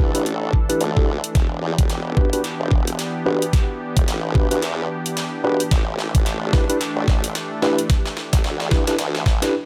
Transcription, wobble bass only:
0.00 0.12 D2 loud
0.15 0.51 A1 loud
0.81 1.21 D2 loud
1.35 1.61 E1 medium
1.62 1.76 E2 medium
1.78 2.30 E1 loud
2.60 2.97 E1 loud
3.26 3.39 G1 loud
3.97 4.06 E1 loud
4.07 4.48 A1 loud
4.51 4.88 E2 loud
5.44 5.58 E1 loud
5.71 5.97 A1 medium
5.98 6.12 A1 medium
6.15 6.67 A1 loud
6.96 7.33 A1 medium
7.62 7.76 D2 loud
8.33 8.42 A1 loud
8.44 8.85 D2 loud
8.88 8.97 A1 loud
8.99 9.24 D2 medium
9.26 9.53 A1 loud

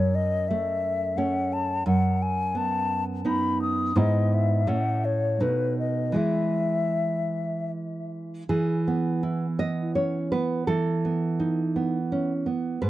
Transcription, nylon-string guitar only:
0.00 1.83 F#2 medium
0.50 1.17 A3 soft
1.18 1.83 A3 soft
1.18 1.83 C#4 soft
1.86 3.93 F#2 medium
2.55 3.24 B3 soft
3.25 3.92 B3 soft
3.25 3.93 D#4 soft
3.96 4.65 G#2 medium
3.96 4.63 B3 soft
3.96 4.63 E4 soft
4.67 5.38 A2 medium
4.67 5.37 A3 soft
4.67 5.37 C#4 soft
5.40 6.15 B2 soft
5.40 6.13 A3 soft
5.40 6.14 D#4 soft
6.12 8.42 E3 soft
6.12 8.43 G#3 soft
6.12 8.44 E4 soft
8.49 10.63 E3 soft
8.49 9.55 G#4 medium
8.88 9.45 B3 soft
9.23 9.81 E4 soft
9.59 10.17 B3 soft
9.59 9.94 D#5 medium
9.95 10.31 C#4 soft
9.95 10.30 C#5 medium
10.32 10.67 B3 soft
10.32 10.66 B4 medium
10.67 12.77 E3 soft
10.67 12.42 A4 medium
11.05 11.62 B3 soft
11.40 11.97 D#4 soft
11.76 12.32 B3 soft
12.12 12.46 C#4 soft
12.46 12.80 B3 soft
12.82 12.89 G#2 soft
12.82 12.89 B4 medium

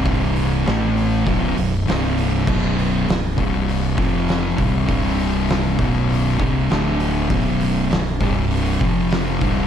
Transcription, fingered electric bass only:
0.00 0.62 C1 loud
0.67 1.23 A1 loud
1.27 1.55 B0 medium
1.58 1.85 B0 medium
1.89 2.44 C1 loud
2.47 3.04 B0 medium
3.08 3.36 B0 medium
3.38 3.94 C1 loud
3.99 4.55 F1 loud
4.58 4.87 C1 loud
4.89 5.76 C1 medium
5.79 6.36 B0 loud
6.40 6.68 C1 loud
6.71 7.27 D1 loud
7.31 7.87 B0 loud
7.91 8.19 B0 medium
8.21 8.78 C1 loud
8.81 9.38 F1 loud
9.42 9.67 C1 loud

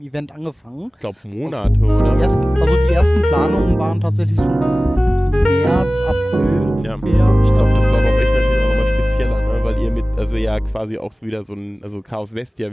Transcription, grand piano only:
1.99 2.50 F3 medium
1.99 2.51 A#3 medium
1.99 2.51 D#4 soft
1.99 2.51 G4 medium
3.36 3.55 E3 medium
3.36 3.55 A3 medium
3.36 3.56 D4 medium
3.36 3.56 F#4 medium
3.57 3.87 F3 medium
3.57 3.87 A#3 soft
3.57 3.87 D#4 soft
3.57 3.88 G4 medium
4.38 4.90 C#3 medium
4.38 4.90 F#3 medium
4.38 4.90 B3 medium
4.38 4.90 F4 medium
5.63 5.75 C#3 medium
5.63 5.75 F#3 medium
5.63 5.75 B3 medium
5.63 5.75 F4 medium
6.32 6.77 D#3 medium
6.32 6.77 G#3 medium
6.32 6.77 C#4 medium
6.32 6.77 F#4 medium
7.02 10.62 G#2 medium
7.09 10.69 D#3 medium
7.15 10.75 A#3 medium
7.21 10.81 C4 medium
7.27 10.87 G4 medium
7.49 11.05 A#4 soft
7.57 11.13 D#5 soft
7.64 11.20 G5 soft
7.74 11.30 A#5 soft
7.84 11.40 D#6 soft
7.94 11.50 G6 soft
8.06 11.62 A#6 soft

